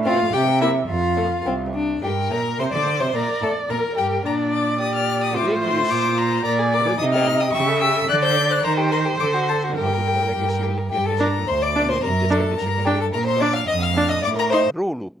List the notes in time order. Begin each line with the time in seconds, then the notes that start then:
Already playing: A2
0.05 C4 F4 F5
0.33 C3 G4 G5
0.61 A#3 E4 E5
0.88 F2 F4 F5
1.17 A3
1.46 C2 C4
1.75 D4
2.03 G2 G4 A#4 G5
2.31 A#2 A#4 A#5
2.59 C3 C5 C6
2.72 D3 D5 D6
3.00 C3 C5 C6
3.14 A#2 A#4 D5 A#5
3.41 A2 A4 A5
3.69 A#2 A#4 A#5
3.98 G2 G4 G5
4.25 A#2 D4 D5 A#5
4.53 D6
4.80 G4 D#6
4.95 F6
5.23 D#6
5.35 A2 F4 C5 D6
5.63 C6
5.90 A#2 F4 D6
6.18 A#5
6.45 A#2 A#4 D5 A#5
6.59 G#4
6.72 A#4 D6
6.87 G#4
6.99 C3 D#4 D#5 D#6
7.13 G4 F6
7.27 D#4
7.40 G4 D#6
7.53 C#3 G4 E5 C#6
7.68 A4
7.81 G4 E6
7.95 A4
8.09 D3 D5 F#6
8.22 C5 G6
8.36 D5
8.50 C5 F#6
8.64 D#3 A#4 C5 A#5
8.78 G4
8.91 A#4 C6
9.06 G4
9.20 D3 A4 D6
9.34 F#4
9.49 A4 A5
9.63 F#4
9.77 G2 G4 A#4 G5
9.93 A#4
10.08 G4
10.22 A#4
10.35 G2 G4
10.49 A#4
10.64 G4
10.78 A#4
10.92 G2 G4 G5
11.06 A4 A5
11.18 D4 A#4 A#5
11.47 D2 C5 C6
11.62 D5 D6
11.75 D4
11.89 C5 C6
12.03 F#2 A#4 A#5
12.30 D4 A4 A5
12.58 G2 A#4 A#5
12.85 D4 G4 G5
13.00 A4 A5
13.13 A#2 A#4 A#5
13.26 C5 C6
13.41 D4 D5 D6
13.53 F5 F6
13.68 F2 D#5 D#6
13.81 F5 F6
13.96 D4
14.09 D#5 D#6
14.22 A2 D5 D6
14.37 A#4 A#5
14.50 D#4 C5 C6